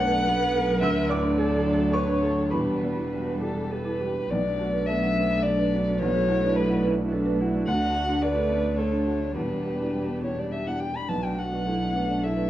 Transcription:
Already playing: B1 F#2 F#3 A3 D4 A4 F#5 D6 F#6
0.00 A3 D4 B4
0.13 D5
0.27 B3 F#4
0.40 B4
0.55 A3
0.81 D2 F#3 D4 E5 E6
1.09 A2 D5 D6
1.23 D4
1.37 A3 A4 D5
1.52 A4
1.65 D4
1.80 F#4
1.92 F#4 B4 C#5 C#6
2.07 D4
2.22 A3 A4
2.50 E1 E2 G3 E4 G4 B4 B5
2.82 B2 D5
2.97 E4
3.11 G3 F#4 D5
3.26 B4
3.40 D4 E4 G4 A4
3.56 G4
3.71 G4 A4 B4
3.85 E4
4.00 G3 G4
4.29 B1 A3 F#4 B4 D5
4.46 D4
4.59 F#4 A5
4.73 D4 B4
4.87 A3 B3 E5 A5
5.02 D4 F#5
5.17 C#4 B4
5.30 D4 D5
5.43 D4 A4 D5
5.59 D4 B4
5.74 F#4
5.88 D4
5.99 B1 F#4 B4 C#5
6.15 A3
6.27 E4 F#4 A5
6.43 D4 B4
6.55 A3 B4 A5
6.69 D4 F#5
6.83 C#4 B4
6.98 D4 D5
7.12 D4 A4
7.26 D4 B4
7.39 E4 F#4
7.54 D4
7.67 D2 A3 D4 F#4 F#5
7.81 D4
7.95 F#4 D5
8.09 D4
8.22 A3 B4 D5
8.36 D4 A4
8.51 C#4 D4
8.64 D4 F#4
8.78 A4 C#5
8.93 D4
9.07 F#4
9.21 D4
9.35 E1 E2 G3 B3 E4 G4 B4
9.50 D4
9.65 G4 D5
9.80 D4 E4
9.93 G3 D5
10.08 D4 B4
10.22 C#4 E4 C#5
10.37 D4 G4 D5
10.52 G4 E5
10.66 D4 E4 F#5
10.80 G4 G5
10.94 D4 B5
11.09 B1 A3 D4 F#4 B4 A5
11.23 D4 G5
11.37 F#4 F#5 A5
11.52 D4 B4
11.66 A3 E4 A5
11.80 D4 F#5
11.95 C#4 D4 B4
12.08 D4 D5
12.23 E4 A4 E5
12.36 D4 B4

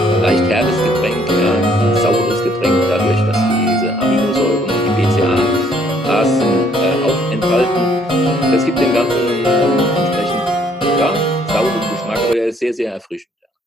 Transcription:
Already playing: G#2 F3 D#5
0.11 F#2
0.27 F2 F5
0.61 D#2 F#3 C#5
0.78 B4
0.95 A#4
1.11 G#4
1.29 F2 C#4 A#4
1.45 F#2
1.63 G#2 D#5
1.80 A#2
1.96 A#3 C#5
2.13 C5
2.30 A#4
2.64 F#2 C4 C5
2.82 C#5
2.99 G#2 D#5
3.33 A2 F5
3.50 F#5
3.67 F5
4.01 C3 D#5
4.18 C#5
4.35 C#3 C5
4.68 A#2 C#4 A#4
4.87 G#2
5.03 F#2 D#4
5.21 F2
5.37 A#2 C#4 G#4
5.54 A#4
5.72 D#3 C5
5.89 C#5
6.04 C#3 A#3
6.23 C3
6.40 A#2 C#4
6.74 C3 D#4 A#4
6.91 C#3
7.08 D#3 C5
7.42 F3 F4 C#5
7.58 F#3
7.75 F3
8.10 D#3 C4 D#5
8.26 C#3
8.42 C3 F5
8.77 A#2 C#4 C#5
8.94 C5
9.10 D#4 A#4
9.27 G#4
9.45 C3 C4 F4
9.62 C#3
9.78 D#3 A#4
9.96 F3
10.13 G#4
10.30 G4
10.46 F4
10.81 C#3 A#3 G4
10.97 G#4
11.15 D#3 A#4
11.49 E3 G3 C5
11.65 C#5
11.82 C5
12.15 G3 A#3 A#4

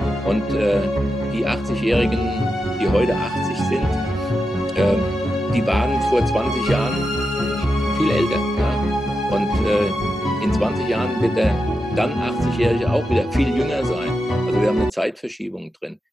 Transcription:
Already playing: G#3 C#4 F4 C#5
0.00 C#2 C#3 F3 G#3 G#4 F5, taiko
0.25 C#2 C#3 F3 C#4 C#5
0.48 C#2 C#3 C#4
0.72 C#2 C#3 F3 G#3
0.96 C#2 C#3 F3 G#3 G#4, taiko
1.20 C#2 C#3 F3
1.44 C#2 C#3 G#3
1.68 C#2 C#3 F3 G#3
1.92 F#1 F#2 F#3 A3 C#4 F#4 A4 C#5 F#5, taiko
2.16 F#1 F#2 F#3 F#4
2.40 F#1 F#2 C#3 F#4, taiko low-mid
2.63 F#1 F#2 F#3 C#4
2.87 F#1 F#2 F#3 A3 A4 A5, taiko
3.11 F#1 F#2 F#3 A3
3.35 F#1 F#2 C#3 C#4
3.59 F#1 F#2 F#3 C#4 G#5, taiko low-mid
3.82 F#1 F#2 F#3 A3 A4 F#5, taiko
4.06 F#1 F#2 F#3 F#4 C#5
4.30 F#1 F#2 C#3 F#4, taiko low-mid
4.53 F#1 F#2 F#3 C#4
4.76 F#1 F#2 F#3 A3 A4, taiko
5.01 F#1 F#2 F#3 A3
5.25 F#1 F#2 C#3 C#4
5.48 F#1 F#2 F#3 C#4, taiko low-mid
5.72 C#2 C#3 G#3 C#4 G#4 C#5 G#5, taiko
5.97 C#2 F3 C#4
6.20 C#2 C#3 C#4, taiko low-mid
6.44 C#2 F3 G#3 C#6
6.68 C#2 C#3 G#3 F6, taiko
6.91 C#2 F3
7.15 C#2 C#3 G#3
7.39 C#2 F3 G#3, taiko low-mid
7.63 C#2 C#3 G#3 C#6, taiko
7.86 C#2 F3 C#4
8.11 C#2 C#3 C#4, taiko low-mid
8.35 C#2 F3 G#3
8.58 C#2 C#3 G#3 G#5, taiko
8.82 C#2 F3
9.06 C#2 C#3 G#3
9.30 C#2 F3 G#3, taiko low-mid
9.53 F#1 F#2 F#3 A3 F#4 C#6, taiko
9.77 F#1 F#2 F#3 F#4
10.01 F#1 F#2 C#3 F#4, taiko low-mid
10.25 F#1 F#2 F#3 C#4 B5
10.49 F#1 F#2 F#3 A3 A5, taiko
10.72 F#1 F#2 F#3 A3
10.96 F#1 F#2 C#3 C#4
11.20 F#1 F#2 F#3 C#4, taiko low-mid
11.44 E1 E2 E3 B3 E4 B4 G#5, taiko
11.67 E1 E2 G#3 E4
11.91 E1 E2 F#3 E4, taiko low-mid
12.15 E1 E2 G#3 B3
12.39 E1 E2 E3 B3, taiko
12.63 E1 E2 G#3, taiko low-mid
12.86 E1 E2 F#3 B3 G#5, taiko low-mid
13.10 E1 E2 G#3 B3, taiko low
13.33 B1 B2 B3 D4 F#4 G#4 B4 F#5, taiko
13.58 B1 B2 B3 D4 F#4 F#5
13.82 B1 B2 B3 D4 F#4 F#5 C#6
14.05 B1 B2 B3 D4 F#4 F#5
14.29 B1 B2 B3 D4 F#4 B4 F#5 B5, taiko low
14.53 B1 B2 B3 D4 F#4 F#5
14.76 B1 B2 B3 D4 F#4 F#5 A5, taiko

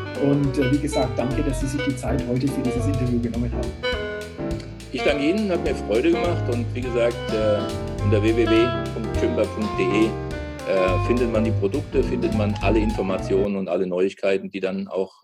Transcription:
Already playing: G1
0.05 D4
0.15 A3 B3 D4 G4 C5, hi-hat pedal, ride
0.33 G3, ride
0.43 B1 F#3, kick, ride
0.62 B3
0.73 hi-hat pedal, ride
0.92 A4
1.02 G1 G4, kick, ride
1.19 B3 E4 F#4 A4 D5, ride
1.31 F#1 E4, hi-hat pedal, ride
1.49 D#4, ride
1.61 B1 D4, kick, ride
1.79 B3
1.90 hi-hat pedal, ride
2.07 C3 B3 E4 A4 D5, muted upright bass stroke, kick
2.18 C2, kick, ride
2.36 ride
2.47 E3 A3 D4 G4, hi-hat pedal, ride
2.65 A#3, ride
2.76 G1 A3, kick
2.94 ride
3.05 hi-hat pedal
3.23 A1, ride
3.34 B1, kick, ride
3.52 E3 A3 D4 F#4
3.63 D#2, hi-hat pedal, ride
3.83 B3
3.92 E2 G#3, kick, ride
4.21 hi-hat pedal, ride
4.38 D3 G3 C4 E4, muted upright bass stroke
4.51 A1, kick, ride
4.80 hi-hat pedal, ride
4.98 A#3, ride
5.08 E2 A3, kick, ride
5.37 hi-hat pedal, ride
5.55 D#3 G#3 C#4 F4, ride
5.66 C#2, kick, ride
5.94 hi-hat pedal, ride
6.12 D#3 G#3 A#3 C#4 F4, ride
6.24 G#1 G#3, kick, ride
6.52 hi-hat pedal, ride
6.82 C2 C4, kick, ride
7.11 B3, hi-hat pedal, ride
7.29 E4, snare, ride
7.40 G1
7.58 E3 A3 D4 G4, snare
7.69 F1, hi-hat pedal, ride
7.87 ride
7.98 G1 C4, kick, ride
8.28 A#3, hi-hat pedal, ride
8.45 E4, ride
8.56 C2, kick, ride
8.74 E3 A3 D4 G4
8.85 hi-hat pedal, ride
9.03 F3 A#3 D#4 G4, ride
9.14 F2 D#4, kick, ride
9.44 C4, hi-hat pedal, ride
9.61 F4, snare, ride
9.73 C2
9.89 F3 A#3 D#4 G4
10.02 hi-hat pedal, ride
10.30 D2 D4, kick, ride
10.59 C4, hi-hat pedal, ride
10.76 F4, ride
10.88 G1, kick, ride
11.04 A3 D4 G4 B4
11.17 hi-hat pedal, ride
11.26 B1
11.33 F#1 A3 D4 G4 B4, ride
11.45 G1, kick, ride
11.63 muted upright bass stroke
11.74 A1, kick, hi-hat pedal, ride
11.84 G1
11.92 F#1 F#3 B3 E4 A4
12.02 B1, kick, ride
12.21 E5, snare
12.32 G1 G5, kick, hi-hat pedal, ride
12.49 G#5, ride
12.61 F#1 F#3 B3 E4 A4 A5, kick, ride
12.82 G#5
12.89 A1, kick, hi-hat pedal, ride
12.95 F#5
13.08 A3 C4 D#4 A4 E5
13.18 B1, kick, ride
13.25 D#5
13.36 A3 C4 D#4 A4

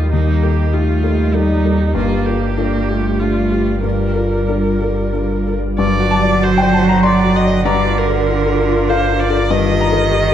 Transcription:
Already playing: D#2 G3 D#4 F4 G4 A#4 D#5
0.12 D#2 A#3 D#4
0.43 G4 A#4
0.73 A3 D#4 F4 G4
1.03 G4 A#4
1.33 G3 D#4 G4 A#4
1.65 G4 A#4
1.95 G1 G2 G3 A#3 F4 D5
2.25 F4 G4 A#4
2.56 A#3 D4 F4 A#4
2.88 A3 F4 G4
3.19 D4 F4 G4
3.51 F4 G4
3.83 G2 G3 A#4
4.15 F4 A#4
4.49 D4 F4 A#4
4.80 F4 A#4
5.13 D4 F4 A#4
5.46 F4 A#4
5.78 G1 G2 D3 F#3 F#4 D5 F#5
6.00 F#4
6.11 A5
6.22 D5
6.42 F#4 C5
6.58 G5
6.62 D5
6.73 A5
6.82 F#4
6.89 A#5
7.03 D5 C6
7.24 F#4
7.36 D#5
7.45 D5
7.65 G2 D3 F4 A#4 D5 A#5
7.87 F4
7.98 A#4
8.08 A#4
8.29 F4
8.48 A#4
8.69 F4
8.89 A#4 C5 F5
9.10 F4
9.20 D5
9.31 A#4
9.50 G2 D#3 D#4 G4 D#5
9.70 G4
9.81 A#5
9.92 A#4
10.11 G4

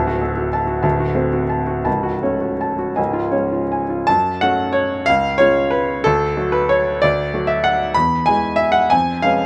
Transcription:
Already playing: D1 D2 A5
0.07 F#4
0.21 A3 A4
0.37 F#4
0.53 A5
0.67 F#4
0.83 D1 D2 A5
1.00 F#4
1.15 A3 C4 C5
1.33 F#4
1.49 A5
1.67 F#4
1.85 C#1 C#2 A5
2.03 F#4
2.23 A3 C#4 C#5
2.41 F#4
2.61 A5
2.79 F#4
2.96 C#1 C#2 G#5
3.13 F4
3.31 G#3 C#4 C#5
3.52 F4
3.72 G#5
3.90 F4
4.07 F#2 A5
4.41 A3 C#4 F#4 F#5
4.73 C#5
5.06 C#2 F5
5.38 G#3 C#4 F4 C#5
5.71 B4
6.04 D2 A4
6.37 F#3 A3 F#4
6.52 B4
6.69 C#5
7.02 D2 D5
7.34 F#3 A3 F#4
7.47 E5
7.64 F#5
7.94 E2 B5
8.26 E3 G#3 G#4 G#5
8.56 E5
8.72 F#5
8.90 F2 G#5
9.22 G#3 C#4 B4 F5

